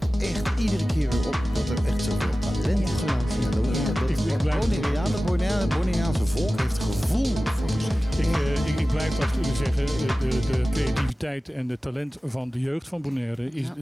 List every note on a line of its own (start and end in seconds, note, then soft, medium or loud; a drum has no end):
0.00 11.10 G#2 medium
0.00 11.10 D#3 medium
0.00 0.08 G#3 medium
0.00 5.28 B3 loud
0.00 5.28 G#4 medium
0.00 2.81 D#5 medium
0.00 5.28 B5 medium
0.00 kick loud
0.00 closed hi-hat medium
0.00 tambourine soft
0.14 0.22 G#3 loud
0.14 closed hi-hat medium
0.14 tambourine soft
0.24 0.32 G#1 medium
0.24 0.33 G#4 medium
0.24 open hi-hat loud
0.24 tambourine medium
0.36 0.43 G#1 medium
0.36 0.41 G#3 loud
0.36 closed hi-hat medium
0.36 tambourine soft
0.46 0.52 G#3 medium
0.46 kick loud
0.46 clap loud
0.46 closed hi-hat medium
0.46 tambourine soft
0.57 0.63 B3 medium
0.57 closed hi-hat medium
0.57 tambourine soft
0.68 0.76 G#2 medium
0.68 0.74 G#3 loud
0.68 open hi-hat loud
0.68 tambourine medium
0.79 0.87 G#2 medium
0.79 closed hi-hat medium
0.79 tambourine soft
0.90 0.96 G#3 medium
0.90 kick loud
0.90 closed hi-hat medium
0.90 tambourine soft
1.01 closed hi-hat medium
1.01 tambourine soft
1.12 1.20 G#1 loud
1.12 kick medium
1.12 open hi-hat loud
1.12 tambourine medium
1.23 1.31 G#1 medium
1.23 closed hi-hat medium
1.23 tambourine soft
1.34 kick loud
1.34 clap loud
1.34 closed hi-hat medium
1.34 tambourine soft
1.45 1.51 G#3 medium
1.45 closed hi-hat medium
1.45 tambourine soft
1.55 1.64 C#2 medium
1.55 1.59 G#3 loud
1.55 open hi-hat loud
1.55 tambourine medium
1.67 1.74 C#2 medium
1.67 closed hi-hat medium
1.67 tambourine soft
1.77 1.83 G#3 medium
1.77 kick loud
1.77 closed hi-hat medium
1.77 tambourine soft
1.89 1.97 G#3 loud
1.89 closed hi-hat medium
1.89 tambourine soft
1.99 2.08 G#1 medium
1.99 2.08 G#4 medium
1.99 open hi-hat loud
1.99 tambourine medium
2.11 2.18 G#1 medium
2.11 2.16 G#3 loud
2.11 closed hi-hat medium
2.11 tambourine soft
2.21 2.27 G#3 medium
2.21 kick loud
2.21 clap loud
2.21 closed hi-hat medium
2.21 tambourine soft
2.33 2.38 B3 medium
2.33 closed hi-hat medium
2.33 tambourine soft
2.43 2.51 G#1 medium
2.43 2.49 G#3 medium
2.43 open hi-hat loud
2.43 tambourine medium
2.55 2.62 G#1 medium
2.55 closed hi-hat medium
2.55 tambourine soft
2.65 2.71 G#3 medium
2.65 5.28 C#5 medium
2.65 kick loud
2.65 closed hi-hat medium
2.65 tambourine soft
2.77 closed hi-hat medium
2.77 tambourine soft
2.87 2.95 G#1 loud
2.87 open hi-hat loud
2.87 tambourine medium
2.98 3.06 G#2 medium
2.98 closed hi-hat medium
2.98 tambourine soft
3.09 kick loud
3.09 clap loud
3.09 closed hi-hat medium
3.09 tambourine soft
3.20 3.26 G#3 medium
3.20 closed hi-hat medium
3.20 tambourine soft
3.31 3.39 G#1 loud
3.31 3.34 G#3 loud
3.31 open hi-hat loud
3.31 tambourine medium
3.42 3.50 G#1 medium
3.42 closed hi-hat medium
3.42 tambourine soft
3.52 3.58 G#3 medium
3.52 kick loud
3.52 closed hi-hat medium
3.52 tambourine soft
3.64 3.72 G#3 loud
3.64 closed hi-hat medium
3.64 tambourine soft
3.74 3.83 G#1 medium
3.74 3.83 G#4 medium
3.74 open hi-hat loud
3.74 tambourine medium
3.86 3.93 G#1 medium
3.86 3.91 G#3 loud
3.86 closed hi-hat medium
3.86 tambourine soft
3.96 4.02 G#3 medium
3.96 kick loud
3.96 clap loud
3.96 closed hi-hat medium
3.96 tambourine soft
4.08 4.13 B3 medium
4.08 closed hi-hat medium
4.08 tambourine soft
4.18 4.26 G#2 medium
4.18 4.24 G#3 loud
4.18 open hi-hat loud
4.18 tambourine medium
4.30 4.37 G#2 medium
4.30 closed hi-hat medium
4.30 tambourine soft
4.40 4.46 G#3 medium
4.40 kick loud
4.40 closed hi-hat medium
4.40 tambourine soft
4.52 clap medium
4.52 closed hi-hat medium
4.52 tambourine soft
4.62 4.70 G#1 loud
4.62 kick medium
4.62 open hi-hat loud
4.62 tambourine medium
4.73 4.81 G#1 medium
4.73 closed hi-hat medium
4.73 tambourine soft
4.84 kick loud
4.84 clap loud
4.84 closed hi-hat medium
4.84 tambourine soft
4.95 5.01 G#3 medium
4.95 closed hi-hat medium
4.95 tambourine soft
5.06 5.14 G#2 medium
5.06 5.12 G#3 medium
5.06 open hi-hat loud
5.06 tambourine medium
5.17 5.25 G#1 medium
5.17 5.25 G#3 loud
5.17 closed hi-hat soft
5.17 tambourine soft
5.28 5.34 A3 medium
5.28 11.10 C4 loud
5.28 kick loud
5.28 closed hi-hat medium
5.28 tambourine soft
5.39 5.47 A3 loud
5.39 11.10 A4 medium
5.39 closed hi-hat medium
5.39 tambourine soft
5.50 5.58 A1 medium
5.50 5.59 A4 medium
5.50 open hi-hat loud
5.50 tambourine medium
5.61 5.68 A1 medium
5.61 5.67 A3 medium
5.61 closed hi-hat medium
5.61 tambourine soft
5.71 5.77 A3 medium
5.71 kick loud
5.71 clap loud
5.71 closed hi-hat medium
5.71 tambourine soft
5.76 11.10 E5 medium
5.83 5.88 C4 medium
5.83 closed hi-hat medium
5.83 tambourine soft
5.93 6.02 A1 medium
5.93 5.99 A3 loud
5.93 11.10 C6 medium
5.93 open hi-hat loud
5.93 tambourine medium
6.05 6.12 A1 medium
6.05 closed hi-hat soft
6.05 tambourine soft
6.15 6.21 A3 medium
6.15 kick loud
6.15 closed hi-hat medium
6.15 tambourine soft
6.27 closed hi-hat medium
6.27 tambourine soft
6.37 6.45 A1 loud
6.37 open hi-hat loud
6.37 tambourine medium
6.49 6.56 A2 medium
6.49 closed hi-hat medium
6.49 tambourine soft
6.59 kick loud
6.59 clap loud
6.59 closed hi-hat medium
6.59 tambourine soft
6.71 6.76 A3 medium
6.71 closed hi-hat medium
6.71 tambourine soft
6.81 6.89 A1 medium
6.81 6.85 A3 loud
6.81 open hi-hat loud
6.81 tambourine medium
6.93 7.00 A1 medium
6.93 closed hi-hat soft
6.93 tambourine soft
7.03 7.09 A3 medium
7.03 kick loud
7.03 closed hi-hat medium
7.03 tambourine soft
7.14 7.22 A3 loud
7.14 closed hi-hat medium
7.14 tambourine soft
7.25 7.33 A1 loud
7.25 7.34 A4 medium
7.25 open hi-hat loud
7.25 tambourine medium
7.36 7.44 A1 medium
7.36 7.42 A3 loud
7.36 closed hi-hat soft
7.36 tambourine soft
7.47 7.53 A3 medium
7.47 kick loud
7.47 clap loud
7.47 closed hi-hat medium
7.47 tambourine soft
7.58 7.64 C4 medium
7.58 closed hi-hat medium
7.58 tambourine soft
7.69 7.77 A2 loud
7.69 7.75 A3 loud
7.69 open hi-hat loud
7.69 tambourine medium
7.80 7.88 A2 medium
7.80 closed hi-hat medium
7.80 tambourine soft
7.90 7.96 A3 medium
7.90 kick loud
7.90 closed hi-hat medium
7.90 tambourine soft
8.02 closed hi-hat soft
8.02 tambourine soft
8.12 8.21 A1 loud
8.12 kick medium
8.12 open hi-hat loud
8.12 tambourine medium
8.24 8.31 A1 medium
8.24 closed hi-hat soft
8.24 tambourine soft
8.34 kick loud
8.34 clap loud
8.34 closed hi-hat medium
8.34 tambourine soft
8.46 8.51 A3 medium
8.46 closed hi-hat medium
8.46 tambourine soft
8.56 8.64 D2 medium
8.56 8.60 A3 loud
8.56 open hi-hat loud
8.56 tambourine medium
8.68 8.75 D2 medium
8.68 closed hi-hat soft
8.68 tambourine soft
8.78 8.84 A3 medium
8.78 kick loud
8.78 closed hi-hat medium
8.78 tambourine soft
8.90 8.98 A3 loud
8.90 closed hi-hat medium
8.90 tambourine soft
9.00 9.08 A1 medium
9.00 9.09 A4 medium
9.00 open hi-hat loud
9.00 tambourine medium
9.12 9.19 A1 medium
9.12 9.17 A3 loud
9.12 closed hi-hat medium
9.12 tambourine soft
9.22 9.28 A3 medium
9.22 kick loud
9.22 clap loud
9.22 closed hi-hat medium
9.22 tambourine soft
9.34 9.39 C4 medium
9.34 closed hi-hat medium
9.34 tambourine soft
9.44 9.52 A1 medium
9.44 9.50 A3 medium
9.44 open hi-hat loud
9.44 tambourine medium
9.55 9.63 A1 medium
9.55 closed hi-hat medium
9.55 tambourine soft
9.66 9.72 A3 medium
9.66 kick loud
9.66 closed hi-hat medium
9.66 tambourine soft
9.77 closed hi-hat medium
9.77 tambourine soft
9.87 9.96 A1 loud
9.87 open hi-hat loud
9.87 tambourine medium
9.99 10.07 A2 medium
9.99 closed hi-hat medium
9.99 tambourine soft
10.10 kick loud
10.10 clap loud
10.10 closed hi-hat medium
10.10 tambourine soft
10.21 10.26 A3 medium
10.21 closed hi-hat medium
10.21 tambourine soft
10.31 10.40 A1 medium
10.31 10.35 A3 loud
10.31 open hi-hat medium
10.31 tambourine medium
10.43 10.50 A1 medium
10.43 closed hi-hat medium
10.43 tambourine soft
10.53 10.59 A3 medium
10.53 kick loud
10.53 closed hi-hat medium
10.53 tambourine soft
10.65 10.73 A3 loud
10.65 closed hi-hat medium
10.65 tambourine soft
10.75 10.83 A1 loud
10.75 10.84 A4 medium
10.75 open hi-hat loud
10.75 tambourine medium
10.87 10.94 A1 medium
10.87 10.92 A3 loud
10.87 closed hi-hat medium
10.87 tambourine soft
10.97 11.03 A3 medium
10.97 kick loud
10.97 clap loud
10.97 closed hi-hat medium
10.97 tambourine soft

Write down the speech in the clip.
echt iedere keer weer op dat er echt zoveel talent Ja. is. Ongelooflijk. Dat, ja. dat, Ik- ik het Bonaire- volk heeft gevoel voor muziek. Ik, Ja. eh, ik, ik blijf dat zeggen. eh, De, de creativiteit en de talent van de jeugd van Bonaire is Ja.